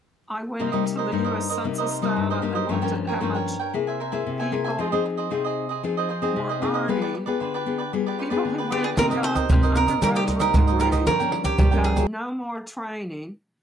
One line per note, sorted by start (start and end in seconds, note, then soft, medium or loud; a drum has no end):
0.59 1.10 C3 medium
0.59 0.67 G3 medium
0.59 0.68 A#3 soft
0.59 0.72 D#4 soft
0.59 0.68 D#4 medium
0.59 0.72 A#4 soft
0.59 0.72 C5 soft
0.59 0.71 D#5 soft
0.72 1.08 G3 medium
0.72 1.08 A#3 medium
0.72 1.08 D#4 medium
0.72 0.84 A#4 soft
0.72 0.85 C5 medium
0.72 0.84 D#5 medium
0.85 muted cavaquinho stroke soft
0.97 1.11 A#4 soft
0.97 1.11 C5 medium
0.97 1.10 D#5 medium
1.12 1.62 G2 medium
1.12 1.46 G3 soft
1.12 1.46 A#3 soft
1.12 1.24 D#4 soft
1.12 1.46 D#4 medium
1.12 1.24 A#4 soft
1.12 1.25 C5 soft
1.12 1.23 D#5 soft
1.24 1.50 A#4 medium
1.24 1.49 C5 medium
1.24 1.48 D#5 medium
1.50 1.63 A#4 soft
1.50 1.63 C5 soft
1.50 1.63 D#5 medium
1.64 2.14 C3 medium
1.64 2.00 G3 soft
1.64 2.00 A#3 soft
1.64 2.00 D#4 medium
1.64 muted cavaquinho stroke soft
1.78 1.89 A#4 soft
1.78 1.90 C5 medium
1.78 1.90 D#5 medium
1.90 2.02 D#4 soft
1.90 2.03 A#4 soft
1.90 2.02 C5 soft
1.90 2.01 D#5 soft
2.02 2.38 G3 medium
2.02 2.38 A#3 medium
2.02 2.39 D#4 medium
2.02 2.29 A#4 medium
2.02 2.29 C5 medium
2.02 2.28 D#5 medium
2.16 2.67 G2 medium
2.30 2.42 A#4 medium
2.30 2.43 C5 medium
2.30 2.42 D#5 medium
2.42 2.67 G3 medium
2.42 2.67 A#3 medium
2.42 2.55 D#4 soft
2.42 2.67 D#4 medium
2.42 2.55 A#4 soft
2.42 2.55 C5 soft
2.42 2.54 D#5 medium
2.55 2.69 A#4 medium
2.55 2.68 C5 medium
2.55 2.68 D#5 medium
2.69 3.19 G2 medium
2.69 2.78 F3 medium
2.69 2.78 A#3 medium
2.69 2.78 C#4 medium
2.69 2.82 F4 soft
2.69 2.82 A#4 soft
2.69 2.82 C#5 soft
2.69 2.81 G5 medium
2.82 3.17 F3 medium
2.82 3.17 A#3 medium
2.82 3.18 C#4 medium
2.82 2.94 A#4 soft
2.82 2.94 C#5 medium
2.82 2.94 G5 medium
2.95 muted cavaquinho stroke soft
3.07 3.21 A#4 soft
3.07 3.21 C#5 medium
3.07 3.20 G5 medium
3.21 3.71 G2 medium
3.21 3.55 F3 soft
3.21 3.55 A#3 medium
3.21 3.56 C#4 medium
3.21 3.34 F4 soft
3.21 3.34 A#4 soft
3.21 3.34 C#5 soft
3.21 3.33 G5 medium
3.34 3.60 A#4 soft
3.34 3.59 C#5 medium
3.34 3.58 G5 medium
3.59 3.73 A#4 soft
3.59 3.73 C#5 soft
3.59 3.72 G5 soft
3.73 4.24 C3 medium
3.73 3.99 A#3 medium
3.73 3.99 E4 medium
3.73 3.99 G#4 medium
3.73 muted cavaquinho stroke soft
3.87 3.99 C5 soft
3.87 4.00 E5 medium
3.87 3.99 G#5 medium
4.00 4.12 A#4 soft
4.00 4.13 C5 soft
4.00 4.12 E5 soft
4.00 4.11 G#5 soft
4.12 4.48 A#3 medium
4.12 4.48 E4 medium
4.12 4.48 G#4 medium
4.12 4.39 C5 soft
4.12 4.38 E5 medium
4.12 4.38 G#5 medium
4.26 4.76 C3 medium
4.40 4.51 C5 medium
4.40 4.52 E5 medium
4.40 4.52 G#5 medium
4.52 4.69 A#3 medium
4.52 4.69 E4 medium
4.52 4.70 G#4 medium
4.52 4.64 A#4 soft
4.52 4.65 C5 soft
4.52 4.64 E5 soft
4.52 4.63 G#5 soft
4.64 4.78 C5 medium
4.64 4.78 E5 medium
4.64 4.77 G#5 medium
4.78 5.29 F3 medium
4.78 4.87 C4 medium
4.78 4.87 D#4 medium
4.78 4.91 F4 soft
4.78 4.91 G#4 soft
4.78 4.87 G#4 medium
4.78 4.92 C5 medium
4.78 4.91 D#5 medium
4.92 5.27 C4 medium
4.92 5.27 D#4 medium
4.92 5.28 G#4 medium
4.92 5.05 G#4 medium
4.92 5.05 C5 medium
4.92 5.04 D#5 medium
5.05 muted cavaquinho stroke soft
5.17 5.31 G#4 medium
5.17 5.30 C5 medium
5.17 5.30 D#5 medium
5.30 5.81 C3 medium
5.30 5.65 C4 medium
5.30 5.65 D#4 soft
5.30 5.43 F4 medium
5.30 5.65 G#4 medium
5.30 5.44 G#4 soft
5.30 5.44 C5 soft
5.30 5.43 D#5 medium
5.44 5.70 G#4 medium
5.44 5.69 C5 medium
5.44 5.68 D#5 medium
5.69 5.83 G#4 soft
5.69 5.82 C5 soft
5.69 5.82 D#5 medium
5.83 6.33 F3 medium
5.83 6.08 C4 medium
5.83 6.09 D#4 medium
5.83 6.09 G#4 medium
5.83 muted cavaquinho stroke soft
5.97 6.08 G#4 soft
5.97 6.09 C5 medium
5.97 6.09 D#5 medium
6.09 6.21 F4 soft
6.09 6.22 G#4 soft
6.09 6.22 C5 medium
6.09 6.21 D#5 soft
6.22 6.58 C4 medium
6.22 6.58 D#4 medium
6.22 6.58 G#4 medium
6.22 6.48 G#4 soft
6.22 6.48 C5 medium
6.22 6.48 D#5 medium
6.36 6.86 C3 medium
6.49 6.61 G#4 medium
6.49 6.61 C5 medium
6.49 6.61 D#5 medium
6.61 6.86 C4 medium
6.61 6.86 D#4 medium
6.61 6.74 F4 soft
6.61 6.74 G#4 soft
6.61 6.87 G#4 medium
6.61 6.74 C5 soft
6.61 6.73 D#5 soft
6.74 6.87 G#4 medium
6.74 6.87 C5 medium
6.74 6.87 D#5 medium
6.88 7.38 G3 medium
6.88 7.13 B3 soft
6.88 7.00 F4 soft
6.88 7.13 F4 soft
6.88 7.01 G4 soft
6.88 7.13 G#4 medium
6.88 7.01 B4 medium
6.88 7.00 D5 medium
7.02 7.13 G4 soft
7.02 7.14 B4 medium
7.02 7.14 D5 medium
7.15 muted cavaquinho stroke soft
7.26 7.62 B3 soft
7.26 7.63 F4 soft
7.26 7.40 G4 soft
7.26 7.63 G#4 medium
7.26 7.39 B4 medium
7.26 7.39 D5 medium
7.40 7.90 D3 medium
7.40 7.53 F4 medium
7.40 7.53 G4 soft
7.40 7.53 B4 soft
7.40 7.53 D5 soft
7.54 7.79 G4 medium
7.54 7.78 B4 medium
7.54 7.77 D5 medium
7.66 7.82 B3 medium
7.66 7.82 F4 soft
7.66 7.82 G#4 soft
7.78 7.92 G4 soft
7.78 7.92 B4 soft
7.78 7.91 D5 medium
7.93 8.43 G3 medium
7.93 8.28 B3 medium
7.93 8.28 F4 soft
7.93 8.28 G#4 medium
7.93 muted cavaquinho stroke soft
8.06 8.18 G4 medium
8.06 8.19 B4 medium
8.06 8.18 D5 medium
8.19 8.31 F4 soft
8.19 8.31 G4 soft
8.19 8.30 B4 soft
8.19 8.29 D5 soft
8.30 8.67 B3 medium
8.30 8.67 F4 medium
8.30 8.57 G4 medium
8.30 8.67 G#4 medium
8.30 8.57 B4 medium
8.30 8.56 D5 medium
8.45 8.95 D3 medium
8.58 8.70 G4 medium
8.58 8.70 B4 medium
8.58 8.70 D5 medium
8.70 8.93 B3 medium
8.70 8.83 F4 soft
8.70 8.93 F4 medium
8.70 8.83 G4 soft
8.70 8.84 G4 medium
8.70 8.93 G#4 medium
8.70 8.83 B4 soft
8.70 8.82 D5 soft
8.83 8.97 G4 medium
8.83 8.89 G#4 medium
8.83 8.96 B4 soft
8.83 8.96 D5 medium
8.97 9.47 C3 medium
8.97 9.42 C3 medium
8.97 9.07 A#3 medium
8.97 9.09 D#4 soft
8.97 9.07 D#4 soft
8.97 9.07 G4 medium
8.97 9.10 A#4 medium
8.97 9.06 A#4 medium
8.97 9.09 C5 soft
8.97 9.09 D#5 medium
8.97 pandeiro medium
8.97 shaker medium
8.97 surdo medium
9.10 9.46 A#3 medium
9.10 9.46 D#4 medium
9.10 9.46 G4 medium
9.10 9.21 A#4 soft
9.10 9.22 C5 medium
9.10 9.22 D#5 medium
9.10 pandeiro soft
9.10 shaker soft
9.22 9.78 C5 loud
9.22 muted cavaquinho stroke soft
9.22 pandeiro medium
9.35 9.49 A#4 soft
9.35 9.48 C5 medium
9.35 9.48 D#5 medium
9.35 pandeiro medium
9.35 shaker medium
9.35 surdo soft
9.50 9.99 G2 medium
9.50 9.94 C3 medium
9.50 9.98 A#3 medium
9.50 9.98 D#4 medium
9.50 9.98 G4 medium
9.50 9.62 A#4 soft
9.50 9.62 C5 soft
9.50 9.61 D#5 medium
9.50 pandeiro medium
9.50 shaker medium
9.50 surdo loud
9.62 9.87 A#4 medium
9.62 9.86 C5 medium
9.62 9.86 D#5 medium
9.62 pandeiro soft
9.62 shaker soft
9.75 10.01 A#4 medium
9.75 pandeiro medium
9.75 shaker medium
9.87 10.01 A#4 soft
9.87 10.00 C5 soft
9.87 10.00 D#5 medium
9.87 pandeiro medium
9.87 shaker medium
9.87 surdo soft
10.02 10.52 C3 medium
10.02 10.46 G3 medium
10.02 10.26 A#3 medium
10.02 10.27 D#4 medium
10.02 10.27 G4 medium
10.02 10.08 A#4 medium
10.02 pandeiro medium
10.02 shaker medium
10.02 surdo medium
10.15 10.23 G4 medium
10.15 10.26 A#4 medium
10.15 10.27 C5 medium
10.15 10.27 D#5 medium
10.15 pandeiro soft
10.15 shaker soft
10.27 10.39 D#4 soft
10.27 10.40 A#4 soft
10.27 10.39 C5 soft
10.27 10.38 D#5 medium
10.27 pandeiro medium
10.27 surdo soft
10.39 10.76 A#3 medium
10.39 10.76 D#4 medium
10.39 10.76 G4 medium
10.39 10.66 A#4 medium
10.39 10.79 A#4 medium
10.39 10.66 C5 medium
10.39 10.65 D#5 medium
10.39 pandeiro medium
10.39 shaker medium
10.54 11.07 G#2 medium
10.54 pandeiro medium
10.54 shaker medium
10.54 surdo medium
10.67 10.79 A#4 medium
10.67 10.80 C5 medium
10.67 10.79 D#5 medium
10.67 pandeiro soft
10.67 shaker soft
10.67 surdo soft
10.79 11.04 A#3 medium
10.79 10.92 D#4 soft
10.79 11.04 D#4 soft
10.79 11.05 G4 medium
10.79 10.92 A#4 soft
10.79 10.88 A#4 medium
10.79 10.92 C5 soft
10.79 pandeiro medium
10.79 shaker medium
10.92 11.06 A#4 medium
10.92 11.05 C5 medium
10.92 11.05 D#5 medium
10.92 pandeiro medium
10.92 shaker medium
10.92 surdo soft
11.06 11.51 G2 medium
11.06 11.56 G2 medium
11.06 11.15 F3 medium
11.06 11.16 A#3 medium
11.06 11.16 C#4 medium
11.06 11.18 F4 soft
11.06 11.19 A#4 soft
11.06 11.44 A#4 medium
11.06 11.19 C#5 medium
11.06 11.18 G5 medium
11.06 pandeiro medium
11.06 shaker medium
11.06 surdo medium
11.19 11.55 F3 medium
11.19 11.55 A#3 medium
11.19 11.55 C#4 medium
11.19 11.31 A#4 medium
11.19 11.31 C#5 medium
11.19 11.31 G5 medium
11.19 pandeiro soft
11.19 shaker soft
11.31 muted cavaquinho stroke soft
11.31 pandeiro medium
11.44 11.84 G4 medium
11.44 11.58 A#4 soft
11.44 11.57 C#5 medium
11.44 11.57 G5 medium
11.44 pandeiro medium
11.44 shaker medium
11.44 surdo soft
11.58 12.07 G2 medium
11.58 11.67 F3 medium
11.58 12.03 G3 loud
11.58 11.67 A#3 medium
11.58 11.67 C#4 medium
11.58 11.70 F4 soft
11.58 11.71 A#4 soft
11.58 11.71 C#5 soft
11.58 11.70 G5 soft
11.58 pandeiro medium
11.58 shaker medium
11.58 surdo loud
11.71 11.94 F3 soft
11.71 11.94 A#3 medium
11.71 11.94 C#4 medium
11.71 11.97 A#4 medium
11.71 11.96 C#5 medium
11.71 11.95 G5 medium
11.71 pandeiro soft
11.71 shaker soft
11.84 12.07 G#4 medium
11.84 pandeiro medium
11.96 12.07 A#3 soft
11.96 12.07 E4 medium
11.96 12.07 G#4 medium
11.96 12.07 A#4 soft
11.96 12.07 C#5 medium
11.96 12.07 G5 medium
11.96 pandeiro medium
11.96 shaker medium
11.96 surdo soft